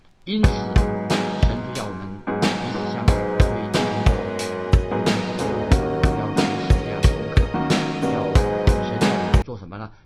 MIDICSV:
0, 0, Header, 1, 5, 480
1, 0, Start_track
1, 0, Tempo, 659341
1, 320, Time_signature, 4, 2, 24, 8
1, 6858, End_track
2, 0, Start_track
2, 0, Title_t, "String section"
2, 0, Program_c, 0, 48
2, 2235, Note_on_c, 0, 54, 75
2, 2236, Note_on_c, 0, 59, 73
2, 2236, Note_on_c, 0, 75, 88
2, 2237, Note_on_c, 0, 68, 74
2, 4139, Note_off_c, 0, 59, 0
2, 4139, Note_off_c, 0, 68, 0
2, 4163, Note_on_c, 0, 61, 71
2, 4163, Note_on_c, 0, 70, 76
2, 6062, Note_off_c, 0, 61, 0
2, 6062, Note_off_c, 0, 70, 0
2, 6074, Note_on_c, 0, 59, 74
2, 6074, Note_on_c, 0, 68, 72
2, 6858, Note_off_c, 0, 54, 0
2, 6858, Note_off_c, 0, 59, 0
2, 6858, Note_off_c, 0, 68, 0
2, 6858, Note_off_c, 0, 75, 0
2, 6858, End_track
3, 0, Start_track
3, 0, Title_t, "Upright piano"
3, 0, Program_c, 1, 0
3, 312, Note_on_c, 1, 44, 85
3, 313, Note_on_c, 1, 54, 80
3, 315, Note_on_c, 1, 59, 84
3, 316, Note_on_c, 1, 68, 103
3, 539, Note_off_c, 1, 44, 0
3, 539, Note_off_c, 1, 54, 0
3, 540, Note_off_c, 1, 59, 0
3, 541, Note_off_c, 1, 68, 0
3, 558, Note_on_c, 1, 44, 84
3, 559, Note_on_c, 1, 54, 83
3, 561, Note_on_c, 1, 59, 76
3, 563, Note_on_c, 1, 68, 95
3, 782, Note_off_c, 1, 44, 0
3, 782, Note_off_c, 1, 54, 0
3, 783, Note_off_c, 1, 59, 0
3, 784, Note_off_c, 1, 68, 0
3, 802, Note_on_c, 1, 44, 88
3, 804, Note_on_c, 1, 54, 78
3, 806, Note_on_c, 1, 59, 79
3, 807, Note_on_c, 1, 68, 100
3, 1469, Note_off_c, 1, 44, 0
3, 1470, Note_off_c, 1, 54, 0
3, 1471, Note_off_c, 1, 59, 0
3, 1472, Note_off_c, 1, 68, 0
3, 1653, Note_on_c, 1, 44, 95
3, 1655, Note_on_c, 1, 54, 80
3, 1656, Note_on_c, 1, 59, 70
3, 1658, Note_on_c, 1, 68, 99
3, 1974, Note_off_c, 1, 44, 0
3, 1975, Note_off_c, 1, 54, 0
3, 1976, Note_off_c, 1, 59, 0
3, 1977, Note_off_c, 1, 68, 0
3, 1994, Note_on_c, 1, 44, 77
3, 1996, Note_on_c, 1, 54, 66
3, 1997, Note_on_c, 1, 59, 70
3, 1998, Note_on_c, 1, 68, 78
3, 2219, Note_off_c, 1, 44, 0
3, 2220, Note_off_c, 1, 54, 0
3, 2221, Note_off_c, 1, 59, 0
3, 2222, Note_off_c, 1, 68, 0
3, 2243, Note_on_c, 1, 44, 97
3, 2244, Note_on_c, 1, 54, 83
3, 2245, Note_on_c, 1, 59, 85
3, 2246, Note_on_c, 1, 68, 111
3, 2463, Note_off_c, 1, 44, 0
3, 2465, Note_off_c, 1, 54, 0
3, 2465, Note_off_c, 1, 59, 0
3, 2466, Note_off_c, 1, 68, 0
3, 2474, Note_on_c, 1, 44, 85
3, 2475, Note_on_c, 1, 54, 85
3, 2476, Note_on_c, 1, 59, 75
3, 2479, Note_on_c, 1, 68, 95
3, 2699, Note_off_c, 1, 44, 0
3, 2700, Note_off_c, 1, 54, 0
3, 2701, Note_off_c, 1, 59, 0
3, 2702, Note_off_c, 1, 68, 0
3, 2725, Note_on_c, 1, 44, 96
3, 2727, Note_on_c, 1, 54, 90
3, 2728, Note_on_c, 1, 59, 88
3, 2730, Note_on_c, 1, 68, 109
3, 3390, Note_off_c, 1, 44, 0
3, 3391, Note_off_c, 1, 54, 0
3, 3392, Note_off_c, 1, 59, 0
3, 3393, Note_off_c, 1, 68, 0
3, 3575, Note_on_c, 1, 44, 87
3, 3577, Note_on_c, 1, 54, 92
3, 3578, Note_on_c, 1, 59, 87
3, 3579, Note_on_c, 1, 68, 100
3, 3895, Note_off_c, 1, 44, 0
3, 3896, Note_off_c, 1, 54, 0
3, 3896, Note_off_c, 1, 59, 0
3, 3897, Note_off_c, 1, 68, 0
3, 3927, Note_on_c, 1, 44, 82
3, 3930, Note_on_c, 1, 54, 76
3, 3930, Note_on_c, 1, 59, 73
3, 3932, Note_on_c, 1, 68, 89
3, 4146, Note_off_c, 1, 44, 0
3, 4147, Note_off_c, 1, 54, 0
3, 4148, Note_off_c, 1, 59, 0
3, 4149, Note_off_c, 1, 68, 0
3, 4154, Note_on_c, 1, 51, 95
3, 4155, Note_on_c, 1, 58, 88
3, 4157, Note_on_c, 1, 61, 84
3, 4159, Note_on_c, 1, 66, 102
3, 4380, Note_off_c, 1, 51, 0
3, 4380, Note_off_c, 1, 58, 0
3, 4381, Note_off_c, 1, 61, 0
3, 4382, Note_off_c, 1, 66, 0
3, 4397, Note_on_c, 1, 51, 88
3, 4399, Note_on_c, 1, 58, 83
3, 4401, Note_on_c, 1, 61, 80
3, 4402, Note_on_c, 1, 66, 103
3, 4618, Note_off_c, 1, 51, 0
3, 4620, Note_off_c, 1, 58, 0
3, 4622, Note_off_c, 1, 61, 0
3, 4623, Note_off_c, 1, 66, 0
3, 4629, Note_on_c, 1, 51, 91
3, 4631, Note_on_c, 1, 58, 85
3, 4633, Note_on_c, 1, 61, 89
3, 4634, Note_on_c, 1, 66, 106
3, 5303, Note_off_c, 1, 51, 0
3, 5303, Note_off_c, 1, 58, 0
3, 5305, Note_off_c, 1, 61, 0
3, 5305, Note_off_c, 1, 66, 0
3, 5487, Note_on_c, 1, 51, 96
3, 5488, Note_on_c, 1, 58, 85
3, 5489, Note_on_c, 1, 61, 80
3, 5491, Note_on_c, 1, 66, 100
3, 5811, Note_off_c, 1, 51, 0
3, 5812, Note_off_c, 1, 58, 0
3, 5812, Note_off_c, 1, 61, 0
3, 5813, Note_off_c, 1, 66, 0
3, 5838, Note_on_c, 1, 51, 85
3, 5840, Note_on_c, 1, 58, 69
3, 5843, Note_on_c, 1, 61, 73
3, 5843, Note_on_c, 1, 66, 88
3, 6062, Note_off_c, 1, 51, 0
3, 6063, Note_off_c, 1, 58, 0
3, 6064, Note_off_c, 1, 61, 0
3, 6064, Note_off_c, 1, 66, 0
3, 6083, Note_on_c, 1, 44, 95
3, 6083, Note_on_c, 1, 54, 83
3, 6085, Note_on_c, 1, 59, 87
3, 6087, Note_on_c, 1, 68, 110
3, 6303, Note_off_c, 1, 44, 0
3, 6303, Note_off_c, 1, 54, 0
3, 6305, Note_off_c, 1, 59, 0
3, 6306, Note_off_c, 1, 68, 0
3, 6314, Note_on_c, 1, 44, 84
3, 6314, Note_on_c, 1, 54, 84
3, 6316, Note_on_c, 1, 59, 77
3, 6318, Note_on_c, 1, 68, 95
3, 6539, Note_off_c, 1, 44, 0
3, 6540, Note_off_c, 1, 54, 0
3, 6541, Note_off_c, 1, 59, 0
3, 6541, Note_off_c, 1, 68, 0
3, 6564, Note_on_c, 1, 44, 102
3, 6564, Note_on_c, 1, 54, 89
3, 6567, Note_on_c, 1, 59, 88
3, 6568, Note_on_c, 1, 68, 108
3, 6858, Note_off_c, 1, 44, 0
3, 6858, Note_off_c, 1, 54, 0
3, 6858, Note_off_c, 1, 59, 0
3, 6858, Note_off_c, 1, 68, 0
3, 6858, End_track
4, 0, Start_track
4, 0, Title_t, "Bassoon"
4, 0, Program_c, 2, 70
4, 2241, Note_on_c, 2, 44, 109
4, 2572, Note_off_c, 2, 44, 0
4, 2958, Note_on_c, 2, 42, 99
4, 3650, Note_off_c, 2, 42, 0
4, 3921, Note_on_c, 2, 38, 95
4, 4134, Note_off_c, 2, 38, 0
4, 4162, Note_on_c, 2, 39, 123
4, 4492, Note_off_c, 2, 39, 0
4, 4878, Note_on_c, 2, 37, 90
4, 5570, Note_off_c, 2, 37, 0
4, 5840, Note_on_c, 2, 43, 100
4, 6053, Note_off_c, 2, 43, 0
4, 6081, Note_on_c, 2, 44, 113
4, 6412, Note_off_c, 2, 44, 0
4, 6799, Note_on_c, 2, 42, 100
4, 6858, Note_off_c, 2, 42, 0
4, 6858, End_track
5, 0, Start_track
5, 0, Title_t, "Drums"
5, 319, Note_on_c, 9, 42, 81
5, 321, Note_on_c, 9, 36, 116
5, 392, Note_off_c, 9, 42, 0
5, 393, Note_off_c, 9, 36, 0
5, 552, Note_on_c, 9, 36, 96
5, 563, Note_on_c, 9, 42, 55
5, 625, Note_off_c, 9, 36, 0
5, 636, Note_off_c, 9, 42, 0
5, 797, Note_on_c, 9, 42, 64
5, 803, Note_on_c, 9, 38, 106
5, 812, Note_on_c, 9, 40, 88
5, 870, Note_off_c, 9, 42, 0
5, 876, Note_off_c, 9, 38, 0
5, 884, Note_off_c, 9, 40, 0
5, 1038, Note_on_c, 9, 36, 87
5, 1111, Note_off_c, 9, 36, 0
5, 1274, Note_on_c, 9, 42, 87
5, 1347, Note_off_c, 9, 42, 0
5, 1763, Note_on_c, 9, 42, 72
5, 1764, Note_on_c, 9, 38, 114
5, 1773, Note_on_c, 9, 40, 90
5, 1836, Note_off_c, 9, 42, 0
5, 1837, Note_off_c, 9, 38, 0
5, 1845, Note_off_c, 9, 40, 0
5, 2239, Note_on_c, 9, 42, 89
5, 2241, Note_on_c, 9, 36, 127
5, 2312, Note_off_c, 9, 42, 0
5, 2314, Note_off_c, 9, 36, 0
5, 2473, Note_on_c, 9, 36, 102
5, 2484, Note_on_c, 9, 42, 57
5, 2484, Note_on_c, 9, 82, 58
5, 2546, Note_off_c, 9, 36, 0
5, 2557, Note_off_c, 9, 42, 0
5, 2557, Note_off_c, 9, 82, 0
5, 2718, Note_on_c, 9, 42, 68
5, 2724, Note_on_c, 9, 38, 114
5, 2732, Note_on_c, 9, 40, 94
5, 2791, Note_off_c, 9, 42, 0
5, 2797, Note_off_c, 9, 38, 0
5, 2805, Note_off_c, 9, 40, 0
5, 2958, Note_on_c, 9, 36, 93
5, 2960, Note_on_c, 9, 82, 62
5, 3031, Note_off_c, 9, 36, 0
5, 3033, Note_off_c, 9, 82, 0
5, 3195, Note_on_c, 9, 42, 94
5, 3268, Note_off_c, 9, 42, 0
5, 3440, Note_on_c, 9, 82, 55
5, 3444, Note_on_c, 9, 36, 92
5, 3513, Note_off_c, 9, 82, 0
5, 3517, Note_off_c, 9, 36, 0
5, 3684, Note_on_c, 9, 42, 75
5, 3686, Note_on_c, 9, 38, 123
5, 3694, Note_on_c, 9, 40, 98
5, 3757, Note_off_c, 9, 42, 0
5, 3758, Note_off_c, 9, 38, 0
5, 3767, Note_off_c, 9, 40, 0
5, 3921, Note_on_c, 9, 42, 49
5, 3921, Note_on_c, 9, 82, 50
5, 3994, Note_off_c, 9, 42, 0
5, 3994, Note_off_c, 9, 82, 0
5, 4161, Note_on_c, 9, 42, 91
5, 4162, Note_on_c, 9, 36, 120
5, 4233, Note_off_c, 9, 42, 0
5, 4234, Note_off_c, 9, 36, 0
5, 4393, Note_on_c, 9, 36, 102
5, 4404, Note_on_c, 9, 42, 56
5, 4404, Note_on_c, 9, 82, 57
5, 4466, Note_off_c, 9, 36, 0
5, 4477, Note_off_c, 9, 42, 0
5, 4477, Note_off_c, 9, 82, 0
5, 4637, Note_on_c, 9, 42, 67
5, 4643, Note_on_c, 9, 38, 114
5, 4651, Note_on_c, 9, 40, 93
5, 4710, Note_off_c, 9, 42, 0
5, 4716, Note_off_c, 9, 38, 0
5, 4724, Note_off_c, 9, 40, 0
5, 4879, Note_on_c, 9, 36, 92
5, 4881, Note_on_c, 9, 82, 61
5, 4952, Note_off_c, 9, 36, 0
5, 4954, Note_off_c, 9, 82, 0
5, 5115, Note_on_c, 9, 42, 89
5, 5127, Note_on_c, 9, 36, 94
5, 5188, Note_off_c, 9, 42, 0
5, 5200, Note_off_c, 9, 36, 0
5, 5360, Note_on_c, 9, 82, 55
5, 5365, Note_on_c, 9, 36, 92
5, 5433, Note_off_c, 9, 82, 0
5, 5437, Note_off_c, 9, 36, 0
5, 5605, Note_on_c, 9, 42, 75
5, 5606, Note_on_c, 9, 38, 127
5, 5614, Note_on_c, 9, 40, 100
5, 5677, Note_off_c, 9, 42, 0
5, 5679, Note_off_c, 9, 38, 0
5, 5687, Note_off_c, 9, 40, 0
5, 5841, Note_on_c, 9, 82, 49
5, 5914, Note_off_c, 9, 82, 0
5, 6080, Note_on_c, 9, 42, 89
5, 6081, Note_on_c, 9, 36, 126
5, 6153, Note_off_c, 9, 42, 0
5, 6154, Note_off_c, 9, 36, 0
5, 6313, Note_on_c, 9, 36, 97
5, 6324, Note_on_c, 9, 42, 58
5, 6324, Note_on_c, 9, 82, 58
5, 6386, Note_off_c, 9, 36, 0
5, 6396, Note_off_c, 9, 42, 0
5, 6396, Note_off_c, 9, 82, 0
5, 6557, Note_on_c, 9, 42, 66
5, 6563, Note_on_c, 9, 38, 115
5, 6571, Note_on_c, 9, 40, 91
5, 6630, Note_off_c, 9, 42, 0
5, 6635, Note_off_c, 9, 38, 0
5, 6644, Note_off_c, 9, 40, 0
5, 6798, Note_on_c, 9, 36, 96
5, 6800, Note_on_c, 9, 82, 64
5, 6858, Note_off_c, 9, 36, 0
5, 6858, Note_off_c, 9, 82, 0
5, 6858, End_track
0, 0, End_of_file